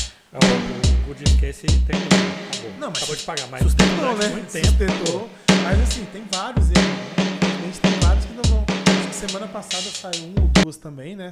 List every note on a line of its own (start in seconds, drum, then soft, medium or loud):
0.41 snare loud
0.41 closed hi-hat medium
0.84 kick loud
0.84 closed hi-hat medium
1.26 kick loud
1.26 closed hi-hat medium
1.68 kick medium
1.68 closed hi-hat medium
1.93 snare medium
2.11 snare loud
2.11 closed hi-hat medium
2.53 closed hi-hat medium
2.95 open hi-hat medium
3.19 closed hi-hat soft
3.37 closed hi-hat medium
3.61 kick medium
3.79 snare loud
3.79 closed hi-hat medium
4.21 closed hi-hat medium
4.64 kick loud
4.64 closed hi-hat medium
4.88 snare soft
5.06 closed hi-hat medium
5.48 snare loud
5.48 closed hi-hat medium
5.72 kick medium
5.91 closed hi-hat medium
6.33 closed hi-hat medium
6.57 kick medium
6.75 snare loud
6.75 closed hi-hat medium
7.18 snare medium
7.42 snare medium
7.84 snare medium
8.02 kick loud
8.02 closed hi-hat medium
8.44 kick loud
8.44 closed hi-hat medium
8.68 snare soft
8.86 snare loud
8.86 closed hi-hat medium
9.28 closed hi-hat medium
9.71 open hi-hat medium
9.95 closed hi-hat soft
10.13 closed hi-hat medium
10.37 kick medium
10.55 snare loud
10.55 closed hi-hat medium